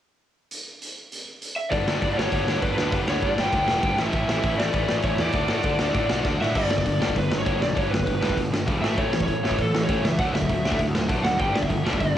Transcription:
0.51 closed hi-hat
0.82 closed hi-hat
1.12 closed hi-hat
1.42 closed hi-hat
1.56 E5
1.71 G1 G2 D3 G3 B3 D4 D5, kick, open hi-hat
1.86 G1 D3 G3 B3 D4, snare
1.90 G2
2.02 G1 G2 D3 G3 B3 D4, kick, open hi-hat
2.17 G1 G2 D3 G3 B3 D4 C#5, snare
2.32 G1 G2 D3 G3 B3 D4, kick, open hi-hat
2.46 G1 G3 B3 D4, snare
2.50 G2 D3
2.62 G1 G2 D3 G3 B3 D4 B4, kick, open hi-hat
2.77 D2 G2 D3 G3 B3 D4 B4, snare
2.92 G1 G2 D3 G3 B3 B4, kick, open hi-hat
2.96 D4
3.07 D2 G2 D3 G3 B3 D4 C#5, snare
3.21 G2 D3 G3 B3 D4 D5, kick, open hi-hat
3.36 G1 G2 D3 G3 B3 D4 G5, snare
3.52 D2 G2 D3 G3 B3 D4, kick, open hi-hat
3.67 E1 G2 D3 G3 B3 D4, snare
3.83 G1 G2 D3 G3 B3 D4, kick, open hi-hat
3.97 A1 A2 E3 A3 C#4 E4 E5, snare
4.12 A1 C#4 E4, kick, open hi-hat
4.16 A2 E3 A3
4.29 A1 A2 E3 A3 C#4 E4, snare
4.43 A1 E3 A3 C#4 E4, kick, open hi-hat
4.48 A2
4.58 A1 A2 E3 A3 C#4 E4 D5, snare
4.73 A1 A2 E3 A3 C#4 E4, kick, open hi-hat
4.89 A1 A2 E3 A3 C#4 E4, snare
5.02 A1 E3 A3 C#4 E4 C#5, kick, open hi-hat
5.07 A2
5.18 E2 A2 E3 A3 C#4 E4 D5, snare
5.32 D2 D3 A3 D4 F#4, kick, open hi-hat
5.48 A2 D3 A3 D4 F#4, snare
5.63 D3 A3 D4 F#4, kick, open hi-hat
5.78 D2 D3 A3 D4 F#4, snare
5.93 A2 D3 A3 D4 F#4, kick, open hi-hat
6.09 B1 D3 A3 D4 F#4, snare
6.24 D2 D3 A3 D4 F#4, kick, snare
6.39 A2 D3 A3 D4 F#4 E5, snare
6.54 G1 G2 D3 G3 D5, kick, crash
6.70 G1 G2 D3, snare
6.78 D5, kick
6.86 G1 G2 D3, kick, open hi-hat
7.00 G1 G2 D3 G3, snare
7.09 kick
7.16 G1 G2 D3 B4, kick, open hi-hat
7.31 G1 G2 D3, snare
7.40 C#5
7.45 G1 G2 D3 G3, kick, open hi-hat
7.62 B1 G2 D3 D5, snare
7.75 G1 G2 D3 G3 C#5, kick, open hi-hat
7.91 G1 G2 D3 B4, snare
8.00 kick
8.06 G1 G2 D3, kick, open hi-hat
8.21 G1 G2 D3 G3, snare
8.29 kick
8.37 G1 G2 D3, kick, open hi-hat
8.53 G1 G2 D3, snare
8.66 E1 G2 D3 G3, kick, open hi-hat
8.82 A1 A2 E3 A3 E5, snare
8.97 A1 A2 E3 A3 C#5, kick, open hi-hat
9.12 A1 A2 E3, snare
9.20 C#5, kick
9.28 A1 A2 E3, kick, open hi-hat
9.43 A1 A2 E3 A3, snare
9.51 kick
9.58 A1 A2 E3 A4, kick, open hi-hat
9.74 A1 A2 E3, snare
9.83 C#5
9.89 A1 A2 E3 A3, kick, open hi-hat
10.04 C#2 A2 E3 E5, snare
10.19 D2 D3 F#3 A3 D4 F#5, kick, open hi-hat
10.34 D2 D3 F#3 A3 E5, snare
10.42 kick
10.49 D2 D3 F#3 A3, kick, open hi-hat
10.65 D2 D3 F#3 A3 D4, snare
10.72 kick
10.79 D2 D3 F#3 A3, kick, open hi-hat
10.95 D2 D3 F#3 A3, snare
11.08 B1 D3 F#3 A3 D4, kick, open hi-hat
11.24 D2 D3 F#3 A3 F#5, snare
11.39 G1 G2 D3 G3 G5, kick, open hi-hat
11.53 G1 G2 D3 D5, snare
11.62 E5, kick
11.68 G1 G2 D3, kick, open hi-hat
11.84 G1 G2 D3 G3, snare
11.93 kick
12.00 G1 G2 D3 D5, kick, open hi-hat

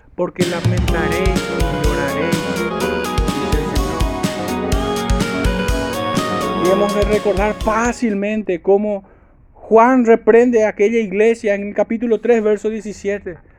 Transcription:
0.41 snare
0.65 mid tom
0.77 floor tom
0.87 C#2 F3 G#3 C#4 G#4 C#5 F5 C#6, kick, closed hi-hat
1.12 F3, closed hi-hat
1.25 C#3, kick
1.36 G#3 A#4, snare, clap, closed hi-hat
1.50 C#2
1.60 C#3 F3 B4, kick, closed hi-hat
1.73 B4
1.84 C#2 C#4, kick, closed hi-hat
2.08 F2 G#3 C#5, closed hi-hat
2.21 B4
2.33 F3, snare, clap, closed hi-hat
2.46 F2
2.56 C#2 G#3 A#4, closed hi-hat
2.70 D2 G#4
2.80 D#2 D#3 F#3 B3 D#4 G#4 B4 D#5 F#5 B5, closed hi-hat
3.04 G#3 G#4, closed hi-hat
3.18 D#3, kick
3.28 C#4, snare, clap, closed hi-hat
3.42 D#2 D#4
3.52 D#3 G#3, kick, closed hi-hat
3.75 D#2 F#4, kick, closed hi-hat
4.00 F#2 D#4, kick, closed hi-hat
4.24 G#3 D#5, snare, clap, closed hi-hat
4.38 G#2
4.48 E2 F#3 B3 D#4 G#4, closed hi-hat
4.62 F2
4.71 F#2 A#2 F#3 A#3 C#4 G#4 C#5 A#5, kick, closed hi-hat
4.96 A#3, closed hi-hat
5.10 F#3, kick
5.21 C#4 A#4, snare, clap, closed hi-hat
5.34 F#2
5.44 F#3 A#3 B4, kick, closed hi-hat
5.59 B4
5.68 F#2 G#4, kick, closed hi-hat
5.93 G#2 C#4 C#5, closed hi-hat
6.16 F#3 A#3 C#4 G#4 D#5, snare, clap, closed hi-hat
6.30 G#2
6.40 B1 C#4 C#5, closed hi-hat
6.54 C2
6.63 C#2 F3 G#3 C#4 G#4 F5 C#6, closed hi-hat
6.88 G#3, closed hi-hat
7.02 C#3, kick
7.12 C#4, snare, clap, closed hi-hat
7.26 C#2
7.36 G#3, kick, closed hi-hat
7.60 C#2 F4, kick, closed hi-hat
7.84 D#2 C#4 G#5, kick, closed hi-hat
8.08 G#3 C#5, snare, clap
8.22 F2, high tom
8.32 B1 C#4, mid tom
8.45 C2, floor tom

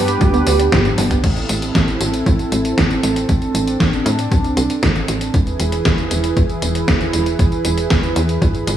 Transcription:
Already playing: G2 B3 D4 G4 B4
0.08 B3, closed hi-hat, tambourine
0.21 D2 G3 G4 B4, kick, closed hi-hat, tambourine
0.34 B3, closed hi-hat, tambourine
0.47 D2, open hi-hat, tambourine
0.59 D4, closed hi-hat, tambourine
0.72 G1 G4, kick, snare, closed hi-hat, high tom, tambourine
0.85 closed hi-hat, high tom, tambourine
0.98 G1 D4, open hi-hat, tambourine
1.11 B3, closed hi-hat, mid tom, tambourine
1.24 A1 C4 E4 A4, kick, closed hi-hat, crash, tambourine
1.37 closed hi-hat, tambourine
1.49 A1, closed hi-hat, tambourine
1.62 closed hi-hat, tambourine
1.75 A1, kick, snare, closed hi-hat, tambourine
1.88 closed hi-hat, tambourine
2.01 A1, closed hi-hat, tambourine
2.14 closed hi-hat, tambourine
2.26 A1, kick, closed hi-hat, tambourine
2.39 closed hi-hat, tambourine
2.52 A1, closed hi-hat, tambourine
2.65 closed hi-hat, tambourine
2.78 A1, kick, snare, closed hi-hat, tambourine
2.91 closed hi-hat, tambourine
3.03 A1, closed hi-hat, tambourine
3.16 closed hi-hat, tambourine
3.29 A1 D4, kick, closed hi-hat, tambourine
3.42 closed hi-hat, tambourine
3.54 A1, closed hi-hat, tambourine
3.67 closed hi-hat, tambourine
3.80 A1, kick, snare, closed hi-hat, tambourine
3.93 closed hi-hat, tambourine
4.06 A2, closed hi-hat, tambourine
4.19 closed hi-hat, tambourine
4.32 C2, kick, closed hi-hat, tambourine
4.44 closed hi-hat, tambourine
4.57 C2, closed hi-hat, tambourine
4.70 closed hi-hat, tambourine
4.83 A1, kick, snare, closed hi-hat, tambourine
4.96 closed hi-hat, tambourine
5.08 A1, closed hi-hat, tambourine
5.21 closed hi-hat, tambourine
5.34 E1 E3 E4 G#4 B4, kick, closed hi-hat, tambourine
5.47 closed hi-hat, tambourine
5.60 E1, closed hi-hat, tambourine
5.72 closed hi-hat, tambourine
5.85 E1, kick, snare, closed hi-hat, tambourine
5.98 closed hi-hat, tambourine
6.11 E1, closed hi-hat, tambourine
6.24 closed hi-hat, tambourine
6.37 E1, kick, closed hi-hat, tambourine
6.50 closed hi-hat, tambourine
6.62 E1, closed hi-hat, tambourine
6.75 closed hi-hat, tambourine
6.88 E1, kick, snare, closed hi-hat, tambourine
7.01 closed hi-hat, tambourine
7.13 E1, closed hi-hat, tambourine
7.26 closed hi-hat, tambourine
7.39 E1, kick, closed hi-hat, tambourine
7.52 closed hi-hat, tambourine
7.65 E1, closed hi-hat, tambourine
7.78 closed hi-hat, tambourine
7.90 E1, kick, snare, closed hi-hat, tambourine
8.03 closed hi-hat, tambourine
8.16 E2, closed hi-hat, tambourine
8.29 closed hi-hat, tambourine
8.42 G#1, kick, closed hi-hat, tambourine
8.55 closed hi-hat, tambourine
8.67 G#1, closed hi-hat, tambourine

